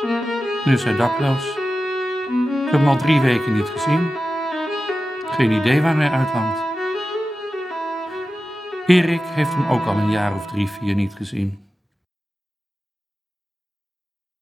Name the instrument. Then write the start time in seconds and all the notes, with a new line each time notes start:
viola
0.06 A#3
0.25 A#4
0.44 G#4
0.81 F#4
1.01 E4
1.20 G#4
1.58 F#4
2.30 B3
2.49 C#4
2.67 D#4
3.03 E4
3.22 F#4
3.59 G#4
3.78 E4
3.97 F#4
4.15 E4
4.52 D#4
4.70 G#4
4.89 F#4
5.26 E4
5.47 D#4
5.66 F#4
6.03 E4
6.77 F#4
6.97 G#4
7.14 A4
7.33 G#4
7.53 F#4
7.71 E4
8.11 F#4
8.30 G#4
8.71 F#4
8.93 D#4
9.13 E3 E4